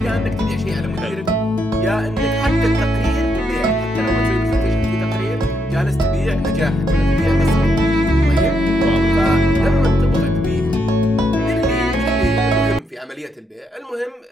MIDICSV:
0, 0, Header, 1, 5, 480
1, 0, Start_track
1, 0, Key_signature, 3, "major"
1, 0, Tempo, 591133
1, 1038, Time_signature, 4, 2, 24, 8
1, 10383, End_track
2, 0, Start_track
2, 0, Title_t, "Five-string banjo"
2, 0, Program_c, 0, 105
2, 316, Note_on_c, 0, 71, 65
2, 431, Note_off_c, 0, 71, 0
2, 791, Note_on_c, 0, 69, 67
2, 908, Note_off_c, 0, 69, 0
2, 1034, Note_on_c, 0, 76, 74
2, 1150, Note_off_c, 0, 76, 0
2, 1398, Note_on_c, 0, 73, 80
2, 1511, Note_off_c, 0, 73, 0
2, 1758, Note_on_c, 0, 73, 68
2, 1985, Note_off_c, 0, 73, 0
2, 2231, Note_on_c, 0, 69, 82
2, 2460, Note_off_c, 0, 69, 0
2, 2469, Note_on_c, 0, 69, 69
2, 2811, Note_off_c, 0, 69, 0
2, 2953, Note_on_c, 0, 76, 82
2, 3068, Note_off_c, 0, 76, 0
2, 3308, Note_on_c, 0, 73, 77
2, 3425, Note_off_c, 0, 73, 0
2, 3674, Note_on_c, 0, 73, 67
2, 3902, Note_off_c, 0, 73, 0
2, 4154, Note_on_c, 0, 69, 75
2, 4382, Note_off_c, 0, 69, 0
2, 4389, Note_on_c, 0, 73, 77
2, 4730, Note_off_c, 0, 73, 0
2, 4870, Note_on_c, 0, 76, 86
2, 4986, Note_off_c, 0, 76, 0
2, 5235, Note_on_c, 0, 73, 76
2, 5349, Note_off_c, 0, 73, 0
2, 5581, Note_on_c, 0, 73, 71
2, 5816, Note_off_c, 0, 73, 0
2, 6070, Note_on_c, 0, 69, 77
2, 6301, Note_off_c, 0, 69, 0
2, 6313, Note_on_c, 0, 69, 77
2, 6653, Note_off_c, 0, 69, 0
2, 6798, Note_on_c, 0, 76, 84
2, 6911, Note_off_c, 0, 76, 0
2, 7156, Note_on_c, 0, 73, 79
2, 7270, Note_off_c, 0, 73, 0
2, 7516, Note_on_c, 0, 73, 77
2, 7744, Note_off_c, 0, 73, 0
2, 7994, Note_on_c, 0, 69, 77
2, 8224, Note_off_c, 0, 69, 0
2, 8237, Note_on_c, 0, 73, 74
2, 8576, Note_off_c, 0, 73, 0
2, 8837, Note_on_c, 0, 73, 79
2, 8952, Note_off_c, 0, 73, 0
2, 9083, Note_on_c, 0, 71, 85
2, 9309, Note_off_c, 0, 71, 0
2, 9445, Note_on_c, 0, 73, 83
2, 9557, Note_off_c, 0, 73, 0
2, 9804, Note_on_c, 0, 76, 78
2, 9916, Note_off_c, 0, 76, 0
2, 10050, Note_on_c, 0, 78, 83
2, 10158, Note_off_c, 0, 78, 0
2, 10162, Note_on_c, 0, 76, 76
2, 10383, Note_off_c, 0, 76, 0
2, 10383, End_track
3, 0, Start_track
3, 0, Title_t, "Cello"
3, 0, Program_c, 1, 42
3, 0, Note_on_c, 1, 57, 87
3, 566, Note_off_c, 1, 57, 0
3, 1767, Note_on_c, 1, 61, 90
3, 2017, Note_on_c, 1, 64, 99
3, 2029, Note_off_c, 1, 61, 0
3, 2257, Note_on_c, 1, 61, 84
3, 2269, Note_off_c, 1, 64, 0
3, 2748, Note_on_c, 1, 59, 85
3, 2760, Note_off_c, 1, 61, 0
3, 2992, Note_on_c, 1, 57, 84
3, 3004, Note_off_c, 1, 59, 0
3, 3232, Note_on_c, 1, 59, 90
3, 3244, Note_off_c, 1, 57, 0
3, 3630, Note_off_c, 1, 59, 0
3, 3630, Note_on_c, 1, 59, 53
3, 3701, Note_on_c, 1, 57, 83
3, 3713, Note_off_c, 1, 59, 0
3, 4648, Note_off_c, 1, 57, 0
3, 5616, Note_on_c, 1, 61, 90
3, 5834, Note_on_c, 1, 64, 89
3, 5846, Note_off_c, 1, 61, 0
3, 6070, Note_on_c, 1, 61, 89
3, 6082, Note_off_c, 1, 64, 0
3, 6195, Note_on_c, 1, 64, 87
3, 6207, Note_off_c, 1, 61, 0
3, 6315, Note_off_c, 1, 64, 0
3, 6318, Note_on_c, 1, 64, 98
3, 6678, Note_on_c, 1, 62, 84
3, 6690, Note_off_c, 1, 64, 0
3, 6769, Note_on_c, 1, 64, 89
3, 6781, Note_off_c, 1, 62, 0
3, 6858, Note_on_c, 1, 62, 82
3, 6870, Note_off_c, 1, 64, 0
3, 6899, Note_on_c, 1, 64, 101
3, 6911, Note_off_c, 1, 62, 0
3, 8232, Note_off_c, 1, 64, 0
3, 9235, Note_on_c, 1, 57, 78
3, 9442, Note_off_c, 1, 57, 0
3, 9475, Note_on_c, 1, 59, 101
3, 9697, Note_on_c, 1, 61, 107
3, 9709, Note_off_c, 1, 59, 0
3, 10383, Note_off_c, 1, 61, 0
3, 10383, End_track
4, 0, Start_track
4, 0, Title_t, "Steel-string acoustic guitar"
4, 0, Program_c, 2, 25
4, 0, Note_on_c, 2, 52, 55
4, 0, Note_on_c, 2, 57, 51
4, 0, Note_on_c, 2, 66, 58
4, 75, Note_on_c, 2, 42, 65
4, 315, Note_off_c, 2, 57, 0
4, 318, Note_on_c, 2, 57, 51
4, 553, Note_off_c, 2, 52, 0
4, 556, Note_on_c, 2, 52, 65
4, 1034, Note_off_c, 2, 52, 0
4, 1037, Note_off_c, 2, 57, 0
4, 1037, Note_on_c, 2, 57, 81
4, 1084, Note_off_c, 2, 42, 0
4, 1279, Note_on_c, 2, 64, 57
4, 1304, Note_off_c, 2, 66, 0
4, 1512, Note_off_c, 2, 64, 0
4, 1515, Note_on_c, 2, 64, 63
4, 1764, Note_on_c, 2, 61, 55
4, 1989, Note_off_c, 2, 57, 0
4, 1992, Note_on_c, 2, 57, 65
4, 2235, Note_off_c, 2, 64, 0
4, 2238, Note_on_c, 2, 64, 54
4, 2475, Note_off_c, 2, 64, 0
4, 2478, Note_on_c, 2, 64, 64
4, 2720, Note_on_c, 2, 66, 62
4, 2954, Note_off_c, 2, 57, 0
4, 2957, Note_on_c, 2, 57, 83
4, 3205, Note_off_c, 2, 64, 0
4, 3208, Note_on_c, 2, 64, 62
4, 3445, Note_off_c, 2, 64, 0
4, 3449, Note_on_c, 2, 64, 60
4, 3687, Note_off_c, 2, 61, 0
4, 3690, Note_on_c, 2, 61, 54
4, 3925, Note_off_c, 2, 57, 0
4, 3929, Note_on_c, 2, 57, 75
4, 4168, Note_off_c, 2, 64, 0
4, 4171, Note_on_c, 2, 64, 56
4, 4407, Note_off_c, 2, 64, 0
4, 4411, Note_on_c, 2, 64, 62
4, 4638, Note_off_c, 2, 66, 0
4, 4641, Note_on_c, 2, 66, 64
4, 4883, Note_on_c, 2, 42, 81
4, 5119, Note_off_c, 2, 64, 0
4, 5123, Note_off_c, 2, 57, 0
4, 5123, Note_on_c, 2, 57, 57
4, 5349, Note_on_c, 2, 52, 64
4, 5374, Note_off_c, 2, 66, 0
4, 5591, Note_off_c, 2, 61, 0
4, 5594, Note_on_c, 2, 61, 55
4, 5822, Note_off_c, 2, 42, 0
4, 5831, Note_on_c, 2, 42, 76
4, 6073, Note_off_c, 2, 57, 0
4, 6077, Note_on_c, 2, 57, 58
4, 6308, Note_off_c, 2, 52, 0
4, 6311, Note_on_c, 2, 52, 68
4, 6553, Note_on_c, 2, 66, 59
4, 6783, Note_off_c, 2, 42, 0
4, 6793, Note_on_c, 2, 42, 87
4, 7032, Note_off_c, 2, 57, 0
4, 7036, Note_on_c, 2, 57, 63
4, 7272, Note_off_c, 2, 52, 0
4, 7275, Note_on_c, 2, 52, 64
4, 7519, Note_off_c, 2, 61, 0
4, 7523, Note_on_c, 2, 61, 57
4, 7746, Note_off_c, 2, 42, 0
4, 7756, Note_on_c, 2, 42, 77
4, 7990, Note_off_c, 2, 57, 0
4, 7993, Note_on_c, 2, 57, 59
4, 8238, Note_off_c, 2, 52, 0
4, 8242, Note_on_c, 2, 52, 76
4, 8476, Note_off_c, 2, 66, 0
4, 8480, Note_on_c, 2, 66, 73
4, 8709, Note_off_c, 2, 52, 0
4, 8712, Note_off_c, 2, 57, 0
4, 8712, Note_on_c, 2, 57, 81
4, 8715, Note_off_c, 2, 66, 0
4, 8718, Note_on_c, 2, 66, 63
4, 8766, Note_off_c, 2, 42, 0
4, 8953, Note_off_c, 2, 61, 0
4, 8956, Note_on_c, 2, 61, 61
4, 9201, Note_on_c, 2, 64, 70
4, 9685, Note_off_c, 2, 57, 0
4, 9688, Note_on_c, 2, 57, 76
4, 10160, Note_off_c, 2, 64, 0
4, 10163, Note_on_c, 2, 64, 64
4, 10383, Note_off_c, 2, 57, 0
4, 10383, Note_off_c, 2, 61, 0
4, 10383, Note_off_c, 2, 64, 0
4, 10383, Note_off_c, 2, 66, 0
4, 10383, End_track
5, 0, Start_track
5, 0, Title_t, "Upright bass"
5, 0, Program_c, 3, 32
5, 0, Note_on_c, 3, 32, 82
5, 286, Note_off_c, 3, 32, 0
5, 331, Note_on_c, 3, 30, 86
5, 772, Note_off_c, 3, 30, 0
5, 1043, Note_on_c, 3, 33, 80
5, 1371, Note_off_c, 3, 33, 0
5, 1401, Note_on_c, 3, 33, 81
5, 1730, Note_off_c, 3, 33, 0
5, 1760, Note_on_c, 3, 33, 88
5, 1979, Note_off_c, 3, 33, 0
5, 1999, Note_on_c, 3, 33, 93
5, 2445, Note_off_c, 3, 33, 0
5, 2479, Note_on_c, 3, 35, 85
5, 2712, Note_off_c, 3, 35, 0
5, 2712, Note_on_c, 3, 28, 89
5, 2935, Note_off_c, 3, 28, 0
5, 2959, Note_on_c, 3, 33, 87
5, 3288, Note_off_c, 3, 33, 0
5, 3326, Note_on_c, 3, 33, 77
5, 3652, Note_off_c, 3, 33, 0
5, 3674, Note_on_c, 3, 33, 91
5, 3895, Note_off_c, 3, 33, 0
5, 3917, Note_on_c, 3, 33, 87
5, 4363, Note_off_c, 3, 33, 0
5, 4401, Note_on_c, 3, 35, 85
5, 4628, Note_off_c, 3, 35, 0
5, 4628, Note_on_c, 3, 37, 89
5, 4852, Note_off_c, 3, 37, 0
5, 4874, Note_on_c, 3, 30, 90
5, 5205, Note_off_c, 3, 30, 0
5, 5247, Note_on_c, 3, 30, 84
5, 5573, Note_off_c, 3, 30, 0
5, 5603, Note_on_c, 3, 30, 97
5, 5820, Note_off_c, 3, 30, 0
5, 5841, Note_on_c, 3, 30, 97
5, 6286, Note_off_c, 3, 30, 0
5, 6324, Note_on_c, 3, 32, 76
5, 6541, Note_off_c, 3, 32, 0
5, 6563, Note_on_c, 3, 37, 88
5, 6781, Note_off_c, 3, 37, 0
5, 6805, Note_on_c, 3, 30, 85
5, 7132, Note_off_c, 3, 30, 0
5, 7160, Note_on_c, 3, 30, 83
5, 7489, Note_off_c, 3, 30, 0
5, 7520, Note_on_c, 3, 30, 97
5, 7739, Note_off_c, 3, 30, 0
5, 7761, Note_on_c, 3, 30, 105
5, 8207, Note_off_c, 3, 30, 0
5, 8246, Note_on_c, 3, 32, 80
5, 8463, Note_off_c, 3, 32, 0
5, 8478, Note_on_c, 3, 28, 87
5, 8699, Note_off_c, 3, 28, 0
5, 8725, Note_on_c, 3, 33, 99
5, 9054, Note_off_c, 3, 33, 0
5, 9088, Note_on_c, 3, 33, 86
5, 9416, Note_off_c, 3, 33, 0
5, 9450, Note_on_c, 3, 35, 81
5, 9893, Note_off_c, 3, 35, 0
5, 9931, Note_on_c, 3, 33, 99
5, 10383, Note_off_c, 3, 33, 0
5, 10383, End_track
0, 0, End_of_file